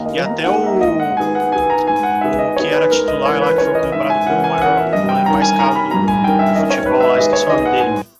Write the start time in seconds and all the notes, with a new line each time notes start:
Already playing: D#2 D#5 G5 A#5
0.06 A#3 D#5
0.25 D#5 A#5
0.44 D#3 A#3 G4 F#5
0.64 D#5 E5 A#5
0.81 G#2 D#5
1.00 F#5
1.17 D#3 B3 G#4 G#5
1.35 F#5
1.52 D#3 B3 G#4 G#5
1.70 A#5
1.87 G#2 G#5
2.03 F#5
2.21 D#3 B3 G#4 E5
2.39 D#5
2.56 D#3 B3 G#4 C#5
2.74 B4
2.91 G#2 A#4
3.08 D#5
3.25 E3 C#4 A#4 C#5
3.41 B4
3.58 E3 C#4 A#4 C#5
3.75 D#5
3.92 G#2 E5
4.10 G#5
4.27 E3 C#4 A#4 F#5
4.44 G#5
4.61 E3 C#4 A#4 F#5
4.77 E5
4.93 G2 D#5
5.09 G5
5.26 D#3 C#4 A#4 A#5
5.42 G#5
5.59 D#3 C#4 A#4 A#5
5.75 B5
5.91 G2 A#5
6.08 G#5
6.24 D#3 C#4 A#4 G5
6.39 E5
6.55 D#3 C#4 A#4 D#5
6.70 C#5
6.86 G#2 B4
7.00 E5
7.16 D#3 B3 G#4 D#5
7.33 C#5
7.50 D#3 B3 G#4 D#5
7.66 F#5
7.80 G#2 G#5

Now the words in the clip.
E até o. O que era titular lá, que foi comprado como o maior, o goleiro mais caro do, do futebol lá, esqueci o nome dele, mano.